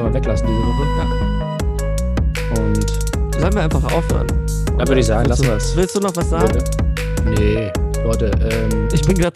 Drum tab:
HH |------------------------------------------------|x-----x-----x-----------x-----x-----x-x-x-x-x-x-|x-----x-----x-----o-----x-----x-----x-----o-----|x-----x-----x-----------x-----x-----x-x-x-x-x-x-|
CP |------------------------------------------------|------------------------x-----------------------|------------------------x-----------------------|------------------------x-----------------------|
BD |------------------------------------------------|o-----------------o-----------------------------|o--------o--------o-----------o-----o-----------|o-----------------o-----------------------------|

HH |x-----x-x-x-x-x-x-------x-----x-----x-----------|x-----x-----x-----------x-----x-----x-x-x-x-x---|
CP |------------------------x-----------------------|------------------------x-----------------------|
BD |o--------o--------o-----------o-----o-----------|o-----------------o-----------------------------|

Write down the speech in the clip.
mal weglassen diese Woche. Ja. Und Sollen wir einfach aufhören? Dann würde ich sagen, willst lassen du- wir's. Willst du noch was sagen? Nee, Leute, ähm, Ich bin gerade